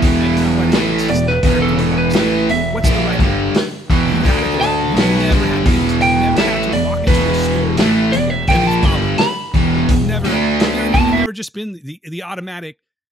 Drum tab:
HH |o-o-o-o-o-o-o-o-|o-o-o-o-o-o-o-o-|o-o-o-o-o-o-o-o-|o-o-o-o-o-o-o-o-|
SD |----o--o----o---|----o--o----o--o|----o-------o---|----o--o----o---|
BD |o-------o-------|o-o---o-o-----o-|o-------o-------|o-o---o-o-----o-|